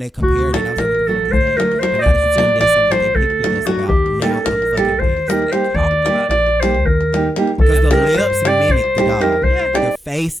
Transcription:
0.20 0.54 D2 medium
0.20 0.55 F#4 medium
0.20 davul low medium
0.39 davul high soft
0.52 0.67 F#3 soft
0.52 0.67 A3 medium
0.52 0.68 D4 soft
0.52 0.68 F#4 medium
0.52 0.80 A4 medium
0.52 davul high medium
0.76 1.32 A1 medium
0.76 1.08 A#4 medium
0.76 davul high medium
0.95 davul high soft
1.07 1.22 F#3 soft
1.07 1.23 A3 soft
1.07 1.23 D4 soft
1.07 1.23 F#4 medium
1.07 1.33 A4 medium
1.32 1.76 D2 medium
1.32 1.58 C5 medium
1.32 davul low medium
1.47 davul high soft
1.57 1.72 F#3 medium
1.57 1.73 A3 medium
1.57 1.73 D4 soft
1.57 1.74 F#4 medium
1.57 1.81 A#4 medium
1.57 davul high medium
1.72 davul high soft
1.79 1.96 F#3 medium
1.79 1.96 A3 soft
1.79 1.96 D4 medium
1.79 1.96 F#4 medium
1.79 1.98 C5 medium
1.79 davul high medium
1.95 2.03 D#5 medium
1.95 davul high soft
2.02 2.39 D2 medium
2.02 2.59 D5 loud
2.02 davul low medium
2.23 davul high soft
2.35 2.51 F#3 medium
2.35 2.51 A3 soft
2.35 2.51 D4 soft
2.35 2.52 F#4 medium
2.35 davul high medium
2.59 3.15 A1 medium
2.59 2.93 D5 loud
2.59 davul high medium
2.76 davul high soft
2.91 3.06 F#3 soft
2.91 3.06 A3 soft
2.91 3.07 D4 soft
2.91 3.07 F#4 medium
2.91 3.17 C5 medium
2.91 davul high medium
3.15 3.60 D2 medium
3.15 3.68 A4 medium
3.15 davul low medium
3.30 davul high soft
3.43 3.57 F#3 soft
3.43 3.58 A3 medium
3.43 3.58 D4 soft
3.43 3.58 F#4 medium
3.43 davul high medium
3.56 davul high soft
3.66 3.80 F#3 medium
3.66 3.81 A3 medium
3.66 3.81 D4 medium
3.66 3.87 F#4 medium
3.66 3.82 F#4 medium
3.66 davul high medium
3.79 davul high soft
3.88 4.22 D#2 medium
3.88 4.18 G4 medium
3.88 davul low medium
4.06 davul high soft
4.21 4.36 G3 medium
4.21 4.36 A#3 medium
4.21 4.36 D#4 soft
4.21 4.37 G4 medium
4.21 4.31 A4 medium
4.21 davul high medium
4.30 4.46 A4 medium
4.30 4.33 A#4 medium
4.44 5.00 A#1 medium
4.44 4.77 A#4 medium
4.44 davul high medium
4.62 davul high soft
4.76 4.91 G3 soft
4.76 4.91 A#3 soft
4.76 4.92 D#4 soft
4.76 4.92 G4 medium
4.76 5.00 A4 medium
4.76 davul high medium
4.99 5.45 D#2 medium
4.99 5.30 C5 medium
4.99 davul low medium
5.17 davul high soft
5.28 5.42 G3 medium
5.28 5.42 A#3 medium
5.28 5.43 D#4 medium
5.28 5.43 G4 medium
5.28 5.53 A#4 medium
5.28 davul high medium
5.42 davul high soft
5.52 5.65 G3 medium
5.52 5.66 A#3 medium
5.52 5.66 D#4 medium
5.52 5.66 G4 medium
5.52 5.77 C5 medium
5.52 davul high soft
5.64 davul high soft
5.75 6.08 D#2 medium
5.75 6.29 D5 medium
5.75 davul low medium
5.91 davul high soft
6.06 6.21 G3 medium
6.06 6.21 A#3 soft
6.06 6.21 D#4 soft
6.06 6.21 G4 medium
6.06 davul high medium
6.29 6.83 A#1 medium
6.29 6.62 D5 medium
6.29 davul high soft
6.47 davul high soft
6.60 6.76 G3 soft
6.60 6.76 A#3 soft
6.60 6.76 D#4 soft
6.60 6.77 G4 soft
6.60 6.87 C5 medium
6.60 davul high medium
6.75 davul high soft
6.83 7.28 D#2 medium
6.83 7.36 A#4 medium
6.83 davul low medium
7.01 davul high soft
7.12 7.26 G3 medium
7.12 7.27 A#3 soft
7.12 7.27 D#4 soft
7.12 7.27 G4 medium
7.12 davul high soft
7.36 7.50 G3 medium
7.36 7.50 A#3 medium
7.36 7.50 D#4 medium
7.36 7.50 G4 medium
7.36 davul high medium
7.47 davul high soft
7.58 7.92 C2 medium
7.58 7.94 A4 loud
7.58 davul low medium
7.76 davul high soft
7.89 8.04 G3 medium
7.89 8.04 C4 soft
7.89 8.05 D#4 soft
7.89 8.05 G4 medium
7.89 8.19 A#4 medium
7.89 davul high medium
8.15 8.71 G2 medium
8.15 8.49 C5 loud
8.15 davul high soft
8.30 davul high soft
8.45 8.59 G3 medium
8.45 8.60 C4 medium
8.45 8.60 D#4 soft
8.45 8.60 G4 medium
8.45 8.73 D5 medium
8.45 davul high medium
8.69 9.13 C2 medium
8.69 9.23 C5 medium
8.69 davul low medium
8.84 davul high soft
8.96 9.10 G3 medium
8.96 9.11 C4 soft
8.96 9.11 D#4 medium
8.96 9.11 G4 medium
8.96 davul high medium
9.09 davul high soft
9.19 9.33 G3 medium
9.19 9.33 C4 medium
9.19 9.33 D#4 medium
9.19 9.34 G4 medium
9.19 9.45 A#4 medium
9.19 davul high soft
9.32 davul high soft
9.42 9.75 C2 medium
9.42 9.77 C5 loud
9.42 davul low medium
9.60 davul high soft
9.73 9.88 G3 soft
9.73 9.88 C4 soft
9.73 9.88 D#4 soft
9.73 9.88 G4 medium
9.73 9.96 D5 medium
9.73 davul high medium

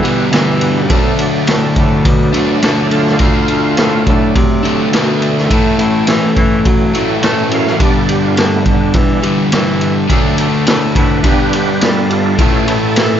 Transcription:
0.00 0.23 E3 medium
0.00 0.30 G3 medium
0.00 0.86 B3 medium
0.05 0.30 G2 medium
0.05 1.15 B2 medium
0.05 0.31 D3 medium
0.05 0.88 G3 loud
0.05 ride medium
0.31 0.87 G2 medium
0.31 0.87 D3 medium
0.31 0.92 E3 medium
0.31 0.89 G3 medium
0.31 snare loud
0.31 ride loud
0.61 ride medium
0.89 1.14 D2 medium
0.89 2.31 D3 medium
0.89 3.15 F#3 soft
0.89 2.34 A3 medium
0.89 3.16 A3 medium
0.89 3.16 D4 medium
0.89 2.31 D4 loud
0.89 kick loud
0.89 ride medium
1.19 ride medium
1.47 1.71 A2 medium
1.47 snare loud
1.47 ride loud
1.76 2.00 A2 medium
1.76 kick medium
1.76 ride medium
2.05 2.53 B2 medium
2.05 kick loud
2.05 ride medium
2.32 2.60 D3 medium
2.32 2.63 A3 medium
2.32 2.60 D4 medium
2.32 ride medium
2.61 3.18 D3 medium
2.61 2.86 D3 medium
2.61 3.20 A3 medium
2.61 3.19 D4 medium
2.61 snare loud
2.61 ride medium
2.87 3.15 D3 medium
2.87 2.91 E4 medium
2.91 4.03 F4 loud
2.91 ride medium
3.07 snare soft
3.19 3.44 D2 loud
3.19 4.61 D3 medium
3.19 4.62 A3 medium
3.19 4.62 D4 loud
3.19 kick loud
3.19 ride medium
3.48 3.73 D2 medium
3.48 ride medium
3.77 4.02 A2 medium
3.77 snare loud
3.77 ride medium
4.07 4.30 A2 medium
4.07 4.89 F#3 soft
4.07 4.34 A3 soft
4.07 4.36 D4 medium
4.07 kick medium
4.07 ride medium
4.35 4.83 C3 medium
4.35 4.63 A3 medium
4.35 kick loud
4.35 ride medium
4.63 4.91 D3 medium
4.63 4.91 A3 medium
4.63 5.76 A3 medium
4.63 4.90 D4 medium
4.63 ride medium
4.92 5.40 B2 medium
4.92 5.48 D3 medium
4.92 5.49 A3 medium
4.92 5.50 D4 medium
4.92 snare loud
4.92 ride medium
5.22 ride medium
5.38 snare soft
5.50 6.91 A2 medium
5.50 5.74 A2 medium
5.50 6.92 E3 loud
5.50 6.92 A3 loud
5.50 kick loud
5.50 ride loud
5.78 6.03 A2 medium
5.78 7.75 E3 medium
5.78 7.75 A3 soft
5.78 7.75 C#4 medium
5.78 ride medium
6.07 6.31 E3 medium
6.07 snare loud
6.07 ride loud
6.36 6.60 E3 medium
6.36 kick medium
6.36 ride medium
6.65 7.13 F#3 medium
6.65 kick loud
6.65 ride medium
6.93 7.21 A2 medium
6.93 7.21 E3 medium
6.93 7.20 A3 medium
6.93 ride medium
7.22 7.78 A2 medium
7.22 7.78 E3 medium
7.22 7.46 A3 medium
7.22 7.79 A3 medium
7.22 snare loud
7.22 ride medium
7.51 7.75 F#2 medium
7.51 7.79 F5 loud
7.51 ride medium
7.67 snare soft
7.79 9.21 G2 medium
7.79 8.04 G2 medium
7.79 9.22 D3 medium
7.79 8.94 G3 medium
7.79 9.21 G3 loud
7.79 8.66 B3 soft
7.79 8.38 D4 medium
7.79 7.94 D5 medium
7.79 kick loud
7.79 ride loud
7.97 8.09 A4 medium
8.09 8.22 G4 medium
8.09 ride medium
8.25 8.37 F4 medium
8.37 8.61 D3 medium
8.37 8.52 D4 loud
8.37 snare loud
8.37 ride medium
8.54 8.66 A3 medium
8.66 8.90 D3 medium
8.66 8.95 B3 loud
8.66 kick medium
8.66 ride medium
8.94 9.42 E3 medium
8.94 9.21 G3 soft
8.94 9.21 B3 soft
8.94 9.21 D4 medium
8.94 kick loud
8.94 ride medium
9.22 9.50 G2 medium
9.22 9.50 D3 medium
9.22 9.50 G3 medium
9.22 ride medium
9.51 10.07 G2 medium
9.51 10.06 D3 medium
9.51 10.00 E3 medium
9.51 10.08 G3 medium
9.51 snare loud
9.51 ride medium
9.81 ride medium
10.08 10.33 D2 medium
10.08 11.21 D3 medium
10.08 10.48 F#3 medium
10.08 11.22 A3 loud
10.08 10.48 A3 soft
10.08 11.23 D4 loud
10.08 kick loud
10.08 ride medium
10.12 10.49 D4 medium
10.38 10.62 D2 medium
10.38 ride medium
10.66 10.90 A2 medium
10.66 snare loud
10.66 ride loud
10.92 11.19 A2 medium
10.92 11.22 D4 medium
10.92 10.96 A#4 medium
10.92 kick medium
10.92 ride medium
10.96 11.24 B4 medium
11.23 12.37 G2 medium
11.23 11.72 G2 medium
11.23 12.37 D3 loud
11.23 12.35 G3 medium
11.23 12.38 G3 medium
11.23 12.36 B3 medium
11.23 12.36 D4 medium
11.23 11.52 G4 medium
11.23 11.53 B4 medium
11.23 kick loud
11.23 ride medium
11.53 11.80 G4 medium
11.53 11.81 B4 medium
11.53 ride medium
11.81 12.06 G3 medium
11.81 12.09 F4 medium
11.81 12.10 A4 medium
11.81 snare loud
11.81 ride loud
12.10 12.34 G2 medium
12.10 12.38 F4 medium
12.10 12.39 A4 medium
12.10 ride medium
12.38 13.19 A2 medium
12.38 12.62 A2 medium
12.38 13.19 E3 loud
12.38 12.78 E3 medium
12.38 12.78 A3 medium
12.38 13.19 A3 loud
12.38 12.78 C#4 medium
12.38 12.66 F4 medium
12.38 12.68 A4 medium
12.38 kick loud
12.38 ride loud
12.65 12.91 A2 medium
12.65 12.68 G#4 medium
12.65 ride medium
12.70 13.19 A4 loud
12.96 13.19 E3 medium
12.96 snare loud
12.96 ride loud

